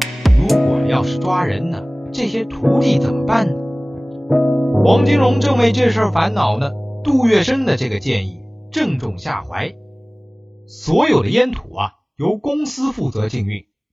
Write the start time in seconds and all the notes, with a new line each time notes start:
Already playing: B2 G#3 D#4 C5 C#5
0.02 finger snap, closed hi-hat
0.26 kick
0.49 C#3 B3 E4 D#5, closed hi-hat
2.63 C#3 B3 E4 C#5
4.30 C#3 B3 E4 D#5
4.74 G#2 F#3
4.80 B3 A#4